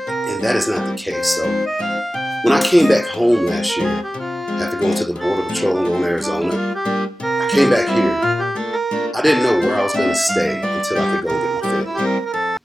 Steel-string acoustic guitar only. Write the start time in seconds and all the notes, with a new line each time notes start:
0.07 C3
0.39 G3 A#3 C4 E4
0.75 G3 A#3 C4 E4
1.10 F2
1.43 F3 G#3 C4 D#4
1.79 F3 G#3 C4 D#4
2.14 C3
2.46 F3 G#3 C4 D#4
2.78 F3 G#3 C4 D#4
3.14 F2
3.47 F3 G#3 C4 F4
3.80 F3 G#3 C4 F4
4.14 C3
4.48 F3 G#3 C4 F4
4.81 F3 G#3 C4 F4
5.16 F2
5.49 F3 A3 C4 E4
5.85 F3 A3 C4 E4
6.18 G2
6.51 G3 A#3 D4 F4
6.85 G3 A#3 D4 F4
7.20 C3
7.52 G3 A#3 C4 E4
7.87 G3 A#3 C4 E4
8.22 A#2
8.55 A3 A#3 D4 F4
8.91 A3 A#3 D4 F4
9.27 D3
9.62 A3 C4 D4 F#4
9.94 A3 C4 D4 F#4
10.29 G2
10.62 G3 B3 D4 F4
10.95 G3 B3 D4 F4
11.30 C3
11.63 G3 A#3 C4 E4
11.98 G3 A#3 C4 E4
12.34 F2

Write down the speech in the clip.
And that is not the case. So when I came back home last year, after going to the Border Patrol and going to Arizona, I came back here. I didn't know where I was going to stay until I could go and get my family.